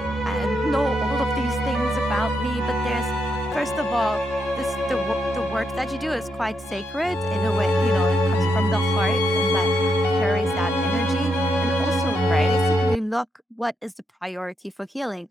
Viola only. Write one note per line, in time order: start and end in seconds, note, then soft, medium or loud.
0.00 1.76 B4 medium
1.74 2.18 D5 medium
2.17 3.52 B4 medium
3.51 6.63 C#5 medium
7.07 8.73 C#4 medium
8.75 10.43 C#4 medium
10.46 11.28 C#4 medium
11.29 12.12 C#4 medium
12.14 12.95 C#4 medium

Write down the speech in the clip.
and know all of these things about me. But there's, first of all, this the work the work that you do is quite sacred in a way. You know, it comes mm-hmm. from the heart and that carries that energy. And also, right. basically, look what is the priority for healing.